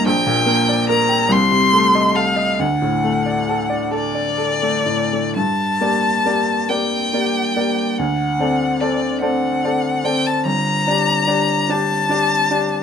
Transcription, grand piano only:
0.06 A#1
0.27 A#2
0.46 A#3
0.69 D5
0.89 A#4
1.09 G5
1.29 C2
1.51 C3
1.73 A3
1.95 D#5
2.15 A4
2.36 D#5
2.59 D2
2.82 A2
3.04 A3
3.26 D5
3.49 A4
3.70 D5
3.91 A4
4.15 D5
4.37 A4
4.62 A3
4.86 A2
5.13 A3
5.36 G2
5.81 A#3 G4 D5
6.26 A#3 G4 D5
6.69 A#3 G4 D5
7.13 A#3 G4 D5
7.56 A#3 G4 D5
7.99 D2
8.39 C4 A4 D5
8.81 C4 A4 D5
9.22 C4 A4 D5
9.64 C4 A4 D5
10.04 C4 A4 D5
10.45 G1
10.87 D4 G4 D5
11.27 D4 G4 D5
11.69 D4 G4 D5
12.09 D4 G4 D5
12.51 D4 G4 D5

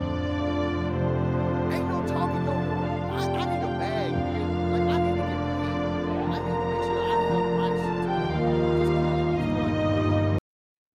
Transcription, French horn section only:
Already playing: D4
0.91 C4
2.01 A4
2.85 F4
3.10 G4
3.36 F4
3.65 G4
4.14 F4
5.19 D4
6.25 A#4
7.81 A4
8.06 G4
8.34 F4
9.37 D#4

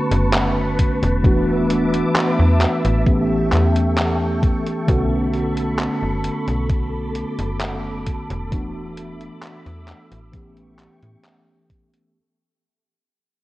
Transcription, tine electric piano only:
Already playing: D3 A3 B3 C#4 F#4
1.23 E3 A3 B3 D4 F#4
3.05 E3 A3 B3 C#4 G4
4.87 D3 A3 B3 C#4 F#4
8.51 E3 A3 B3 D4 F#4
10.32 E3 A3 B3 C#4 G4

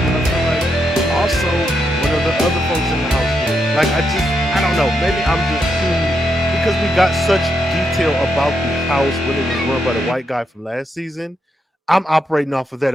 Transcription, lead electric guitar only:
0.27 E5
0.63 D5
1.34 C5
1.69 B4
2.04 E5
2.40 G5
3.11 E5
3.47 D5
3.81 G5
4.16 F5
5.62 E5

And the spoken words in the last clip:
But I feel like also, what are the other folks in the house doing? Like, I just, I don't know. Maybe I'm just too because we got such detail about the house when it was run by the white guy from last season. I'm operating off of that.